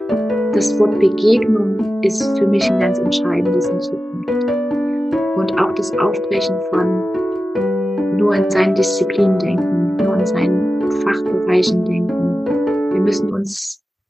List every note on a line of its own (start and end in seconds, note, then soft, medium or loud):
0.00 0.12 E4 medium
0.00 0.11 G4 medium
0.00 0.11 B4 medium
0.00 0.14 E5 medium
0.09 1.78 A3 medium
0.09 0.32 D5 medium
0.30 0.95 B4 medium
0.53 1.79 D4 medium
0.92 1.79 F#4 medium
0.92 1.35 A4 medium
1.37 1.79 A4 medium
1.79 2.64 A3 medium
2.20 2.63 C#4 medium
2.61 4.28 B3 medium
2.61 2.82 E5 loud
2.81 3.47 D5 medium
3.05 4.69 D4 medium
3.45 3.67 B4 medium
3.64 4.30 C#5 medium
4.28 5.12 B3 medium
4.28 4.50 B4 medium
4.48 5.07 D5 medium
4.71 5.12 D4 medium
5.12 6.72 E4 medium
5.12 6.39 C#5 medium
5.53 7.13 F#4 medium
5.93 6.33 B4 medium
6.34 6.77 B4 medium
6.34 7.56 E5 medium
6.73 7.56 E4 medium
6.73 7.31 A4 medium
7.14 7.56 F#4 medium
7.55 9.17 G3 medium
7.55 8.39 B4 medium
7.98 9.56 D4 medium
8.36 10.00 G4 medium
8.36 8.57 D5 medium
8.55 9.16 E5 medium
8.78 10.00 B4 medium
9.18 10.00 G3 medium
9.18 10.02 E5 medium
9.58 9.99 D4 medium
9.99 11.65 A3 medium
9.99 10.21 D5 medium
10.19 10.83 B4 medium
10.41 11.65 D4 medium
10.80 11.66 F#4 medium
10.80 11.24 A4 medium
11.26 11.66 A4 medium
11.67 12.50 A3 medium
12.09 12.50 C#4 medium
12.46 12.70 B4 medium
12.50 13.31 D4 medium
12.67 13.28 A4 medium
12.91 13.31 F#4 medium